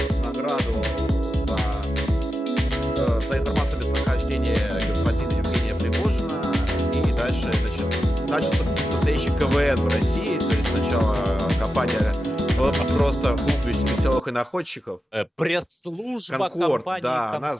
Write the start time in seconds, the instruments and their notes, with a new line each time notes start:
0.10 analog synth bass C#2, tonewheel organ C#4 E4 G#4 B4 E5, marimba C#4, kick, tambourine
0.23 marimba B3, closed hi-hat, tambourine
0.34 tonewheel organ C#4 E4 G#4 B4 E5, open hi-hat
0.48 marimba B4, closed hi-hat, tambourine
0.59 analog synth bass C#2, kick, clap, tambourine
0.73 tonewheel organ C#4 E4 G#4 B4 E5, marimba C#5, mid tom, tambourine
0.84 clap, open hi-hat
0.98 analog synth bass C#2, marimba E4, closed hi-hat, tambourine
1.08 marimba C#4, tonewheel organ C#4 E4 G#4 B4 E5, kick, tambourine
1.23 tambourine
1.33 analog synth bass C#2, marimba C#4, kick, open hi-hat
1.47 tonewheel organ C#4 E4 G#4 B4 E5, closed hi-hat, mid tom, tambourine
1.58 marimba E4, kick, clap, tambourine
1.72 analog synth bass C#2, closed hi-hat, tambourine
1.83 marimba G#3, tonewheel organ C#4 E4 G#4 B4 C#5, open hi-hat
1.97 clap, closed hi-hat, tambourine
2.08 analog synth bass C#2, tonewheel organ C#4 E4 G#4 B4 E5, marimba E4, kick, tambourine
2.22 marimba C#4, closed hi-hat, tambourine
2.33 tonewheel organ C#4 E4 G#4 B4 E5, open hi-hat
2.46 marimba B3, closed hi-hat, tambourine
2.57 analog synth bass C#2, kick, clap, tambourine
2.71 tonewheel organ C#4 E4 G#4 B4 E5, marimba E4, clap, tambourine
2.83 open hi-hat
2.96 analog synth bass C#2, marimba C#5, closed hi-hat, tambourine
3.07 tonewheel organ C#4 E4 G#4 B4 E5, marimba E4, kick, tambourine
3.21 clap, closed hi-hat, tambourine
3.32 analog synth bass C#2, marimba G#4, kick, open hi-hat
3.46 tonewheel organ C#4 E4 G#4 B4 E5, closed hi-hat, mid tom, tambourine
3.57 marimba C#5, kick, clap, tambourine
3.71 analog synth bass C#2, closed hi-hat, tambourine
3.81 tonewheel organ C#4 E4 G#4 B4 C#5, marimba G#4, open hi-hat
3.96 clap, closed hi-hat, tambourine
4.06 analog synth bass C#2, tonewheel organ C#4 E4 G#4 B4 E5, marimba C#4, kick, tambourine
4.20 marimba B3, closed hi-hat, tambourine
4.31 tonewheel organ C#4 E4 G#4 B4 E5, open hi-hat
4.45 marimba B4, closed hi-hat, tambourine
4.56 analog synth bass G#1, kick, clap, high tom, tambourine
4.70 tonewheel organ C#4 E4 G#4 B4 E5, marimba C#5, closed hi-hat, mid tom, high tom, tambourine
4.81 clap, open hi-hat, mid tom
4.94 analog synth bass E2, marimba E4, mid tom, open hi-hat, tambourine
5.05 analog synth pad E3 B3 F#4 G#4, tonewheel organ B3 E4 G#4 B4 E5, marimba E4, kick, tambourine, djembe slap, djembe tone, low conga
5.19 tambourine, low conga
5.30 analog synth bass E2, marimba E4, kick, open hi-hat, djembe tone
5.44 tonewheel organ B3 E4 G#4 B4 E5, closed hi-hat, mid tom, tambourine, djembe slap
5.55 marimba F#4, kick, clap, tambourine, djembe tone
5.68 analog synth bass E2, closed hi-hat, tambourine
5.80 tonewheel organ B3 E4 G#4 B4 C#5, marimba B3, open hi-hat, high conga, djembe tone
5.94 clap, closed hi-hat, tambourine
6.04 analog synth bass E2, tonewheel organ B3 E4 G#4 B4 E5, marimba F#4, kick, tambourine, djembe tone
6.18 marimba E4, closed hi-hat, tambourine, high conga
6.29 tonewheel organ B3 E4 G#4 B4 E5, open hi-hat, djembe tone
6.43 marimba C#4, closed hi-hat, tambourine, high conga
6.54 analog synth bass E2, kick, clap, tambourine, djembe tone
6.68 tonewheel organ B3 E4 G#4 B4 E5, marimba F#4, clap, tambourine, djembe slap, high conga
6.79 open hi-hat, djembe tone, high conga
6.93 analog synth bass E2, marimba E5, closed hi-hat, tambourine
7.03 tonewheel organ B3 E4 G#4 B4 E5, marimba F#4, kick, tambourine, djembe slap, djembe tone, low conga
7.17 clap, tambourine, low conga
7.29 analog synth bass E2, marimba B4, kick, open hi-hat, djembe tone
7.42 tonewheel organ B3 E4 G#4 B4 E5, closed hi-hat, mid tom, tambourine, djembe slap
7.53 marimba E5, kick, clap, tambourine, djembe tone
7.67 analog synth bass E2, closed hi-hat, tambourine
7.78 tonewheel organ B3 E4 G#4 B4 C#5, marimba B4, open hi-hat, djembe tone, high conga
7.92 clap, closed hi-hat, tambourine
8.03 analog synth bass E2, tonewheel organ B3 E4 G#4 B4 E5, marimba E4, kick, tambourine, high conga, djembe tone
8.17 marimba C#4, closed hi-hat, tambourine
8.28 tonewheel organ B3 E4 G#4 B4 E5, open hi-hat, djembe tone
8.41 marimba C#5, closed hi-hat, tambourine, high conga
8.53 analog synth bass E2, kick, clap, tambourine, djembe tone
8.65 tonewheel organ B3 E4 G#4 B4 E5, marimba E5, mid tom, tambourine, high conga, low conga
8.77 clap, open hi-hat, high conga, djembe tone, low conga
8.90 analog synth bass E2, marimba F#4, closed hi-hat, tambourine, high conga
9.01 tonewheel organ B3 E4 G#4 B4 E5, marimba E4, kick, tambourine, djembe slap, djembe tone, low conga
9.16 tambourine, low conga
9.27 analog synth bass E2, marimba E4, kick, open hi-hat, djembe tone
9.40 tonewheel organ B3 E4 G#4 B4 E5, closed hi-hat, mid tom, tambourine, djembe slap
9.51 marimba F#4, kick, clap, tambourine, djembe tone
9.66 analog synth bass E2, closed hi-hat, tambourine
9.76 tonewheel organ B3 E4 G#4 B4 C#5, marimba B3, open hi-hat, djembe tone, high conga
9.91 clap, closed hi-hat, tambourine
10.01 analog synth bass E2, tonewheel organ B3 E4 G#4 B4 E5, marimba F#4, kick, tambourine, djembe tone
10.15 marimba E4, closed hi-hat, tambourine, high conga
10.26 tonewheel organ B3 E4 G#4 B4 E5, open hi-hat, djembe tone
10.40 marimba C#4, closed hi-hat, tambourine, high conga
10.51 analog synth bass E2, kick, clap, tambourine, djembe tone
10.65 tonewheel organ B3 E4 G#4 B4 E5, marimba F#4, clap, tambourine, djembe slap, high conga
10.76 open hi-hat, djembe tone, high conga
10.90 analog synth bass E2, marimba E5, closed hi-hat, tambourine
11.00 tonewheel organ B3 E4 G#4 B4 E5, marimba F#4, kick, tambourine, djembe slap, djembe tone, low conga
11.15 clap, tambourine, low conga
11.25 analog synth bass E2, marimba B4, kick, open hi-hat, djembe tone
11.39 tonewheel organ B3 E4 G#4 B4 E5, closed hi-hat, mid tom, tambourine, djembe slap
11.50 marimba E5, kick, clap, tambourine, djembe tone
11.64 analog synth bass E2, closed hi-hat, tambourine
11.74 tonewheel organ B3 E4 G#4 B4 C#5, marimba B4, open hi-hat, djembe tone, high conga
11.88 clap, closed hi-hat, tambourine, djembe slap
12.00 analog synth bass E2, tonewheel organ B3 E4 G#4 B4 E5, marimba E4, kick, tambourine, djembe tone, high conga
12.14 marimba C#4, closed hi-hat, tambourine
12.25 tonewheel organ B3 E4 G#4 B4 E5, open hi-hat, djembe tone
12.38 marimba F#4, closed hi-hat, tambourine, high conga
12.49 analog synth bass E2, marimba E4, kick, clap, tambourine, djembe tone
12.63 tonewheel organ B3 E4 G#4 B4 E5, marimba B3, mid tom, tambourine, high conga, low conga
12.74 clap, open hi-hat, high conga, djembe tone, low conga
12.88 analog synth bass E2, marimba B3, closed hi-hat, tambourine, high conga
12.99 analog synth pad C#3 G#3 C#4 E4, tonewheel organ C#4 E4 G#4 B4 E5, marimba C#4, kick, tambourine, djembe slap, djembe tone, low conga
13.12 tambourine, low conga
13.24 analog synth bass C#2, marimba C#4, kick, open hi-hat, djembe tone
13.37 tonewheel organ C#4 E4 G#4 B4 E5, closed hi-hat, mid tom, tambourine, djembe slap
13.49 marimba E4, kick, clap, tambourine, djembe tone
13.62 analog synth bass C#2, closed hi-hat, tambourine
13.73 marimba G#3, tonewheel organ C#4 E4 G#4 B4 C#5, open hi-hat, high conga, djembe tone
13.87 clap, closed hi-hat, tambourine
13.98 analog synth bass C#2, tonewheel organ C#4 E4 G#4 B4 E5, marimba E4, kick, tambourine, djembe tone
14.11 marimba C#4, closed hi-hat, tambourine, high conga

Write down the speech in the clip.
награду за за информацию о местонахождении господина Евгения Пригожина, и дальше начал, начался настоящий КВН в России, то есть сначала компания по- просто клуб вес- веселых и находчиков, Э, Пресс-служба Конкорд, компании да, она «Конкорд».